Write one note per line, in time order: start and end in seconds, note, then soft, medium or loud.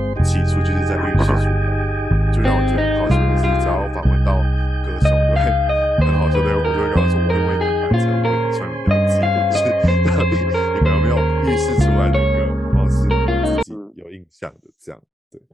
0.00 0.15 G1 medium
0.00 0.13 G#3 medium
0.00 0.13 C4 medium
0.00 0.13 C5 medium
0.16 1.13 F1 medium
0.16 4.00 D#4 medium
0.16 4.00 G4 medium
0.16 4.00 G#4 medium
1.14 2.08 G1 medium
2.11 3.05 G#1 medium
2.45 2.76 C4 medium
2.78 3.08 D#4 medium
3.10 4.03 C2 medium
3.10 3.41 F4 medium
3.44 3.73 F4 medium
4.03 4.99 C2 medium
4.03 7.86 D#4 medium
4.03 7.87 G#4 medium
4.03 7.86 G5 medium
5.02 5.95 C#2 medium
5.02 5.35 D#5 medium
5.36 5.66 F5 medium
5.69 5.99 D#5 medium
5.98 6.92 D#2 medium
5.98 6.31 C5 medium
6.35 6.64 B4 medium
6.65 6.95 A#4 medium
6.96 7.89 F2 medium
6.96 7.27 C5 medium
7.30 7.60 A#4 medium
7.61 7.91 G#4 medium
7.89 8.85 A#2 medium
7.89 11.73 C#4 medium
7.89 11.72 G#4 medium
7.89 11.73 C5 medium
7.94 8.24 F4 medium
8.25 8.55 A#4 medium
8.87 9.81 G2 medium
8.87 9.20 D#5 loud
9.23 9.53 F5 loud
9.55 9.85 D#5 medium
9.84 10.77 F2 medium
9.88 10.17 C5 medium
10.20 10.49 C5 medium
10.54 10.83 A#4 medium
10.81 11.74 D#2 medium
10.86 11.14 C5 medium
11.17 11.46 A#4 medium
11.47 11.77 G#4 medium
11.76 12.71 C#2 medium
11.76 13.63 G#3 medium
11.76 13.63 A#3 medium
11.76 13.63 C#4 medium
11.81 12.10 F4 medium
12.15 12.43 C#5 loud
12.73 13.63 C2 medium
13.11 13.24 A#4 medium
13.28 13.43 F4 medium
13.43 13.56 D#4 medium
13.58 13.63 A#4 medium